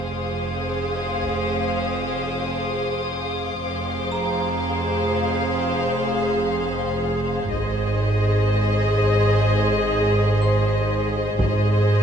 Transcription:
Already playing: F1 F2 G#4 C5 F5 C6 D6 D#6
1.22 taiko
3.64 F1 F2 G#4 C5 F5
3.73 D6
4.12 A#5
7.50 G#1 G#2 G#4 C5 D#5, taiko
8.97 taiko
10.42 C5 C6
11.39 G#1 G#2 G#4 C5 D#5, taiko

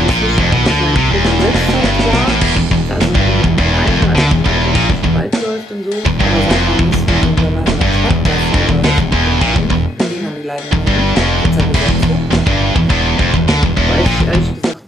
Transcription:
0.08 A#1 A#2, kick, china
0.38 F1 F2, kick
0.52 B1 B2, kick
0.65 D2 D3, snare, china
0.96 C2 C3, kick
1.10 E1 E2
1.25 snare
1.39 snare
1.53 F1 F2, snare
1.69 snare
1.81 G1 G2, snare
1.99 snare
2.11 C2 C3, snare
2.26 A1 A2, snare
2.41 E1 E2, kick, crash, china
2.57 E1 E2, kick
2.71 E1 E2, kick
3.00 E1 E2, snare, china
3.15 G1 G2, kick
3.43 E1 E2, kick
3.58 E1 E2, kick, china
3.86 F1 F2, kick
4.02 E1 E2, kick
4.15 D2 D3, snare, china
4.31 E1 E2, kick
4.45 E1 E2, kick
4.74 A#1 A#2, kick, china
4.89 E1 E2, kick
5.04 E1 E2, kick
5.32 snare, china
5.91 china
6.06 E1 E2, kick
6.20 G1 G2, kick
6.49 F1 F2, snare, china
6.79 E1 E2, kick
6.92 E1 E2, kick
7.08 E1 E2, kick, china
7.22 E1 E2, kick
7.37 E1 E2, kick
7.67 E1 E2, snare, china
7.81 G1 G2, kick
8.09 E1 E2, kick
8.25 E1 E2, kick, china
8.53 F1 F2, kick
8.69 E1 E2, kick
8.82 D2 D3, snare, china
8.98 E1 E2, kick
9.12 E1 E2, kick
9.40 A#1 A#2, kick, china
9.55 E1 E2, kick
9.70 E1 E2, kick
9.99 snare, china
10.58 china
10.72 E1 E2, kick
10.87 G1 G2, kick
11.16 F1 F2, snare, china
11.45 E1 E2, kick
11.60 E1 E2, kick
11.74 E1 E2, kick, crash, china
11.89 E1 E2, kick
12.03 E1 E2, kick
12.31 E1 E2, snare, china
12.47 G1 G2, kick
12.76 E1 E2, kick
12.90 E1 E2, kick, china
13.18 F1 F2, kick
13.34 E1 E2, kick
13.48 D2 D3, snare, china
13.63 E1 E2, kick
13.77 E1 E2, kick
14.04 A#1 A#2, kick, china
14.19 E1 E2, kick
14.34 E1 E2, kick
14.63 snare, china

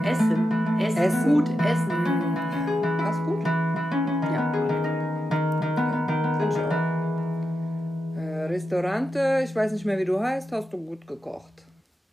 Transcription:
Already playing: A3 B3 C#4 E4
0.04 E3
0.19 A3
0.35 A3
0.51 E3
0.66 A3
0.82 E4
0.97 E3
1.13 B3
1.59 E3
1.90 E3
2.05 C#4
2.21 C#4
2.36 E3
2.52 C#4
2.67 G#4
2.83 E3
2.99 E4
3.45 E3
3.76 E3
3.91 C#4
4.07 C#4
4.22 D#3
4.38 B3
4.53 G#4
4.69 D#3
4.84 D#4
5.31 D#3
5.62 D#3
5.77 B3
5.93 B3
6.08 D#3
6.24 B3
6.39 G#4
6.55 D#3
6.70 E3

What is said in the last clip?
Essen. Essen. Essen. Gut essen. Mm, ja, war's gut? Ja, war lecker. Ja, finde ich auch. Äh, Restaurante, ich weiß nicht mehr, wie du heißt, hast du gut gekocht.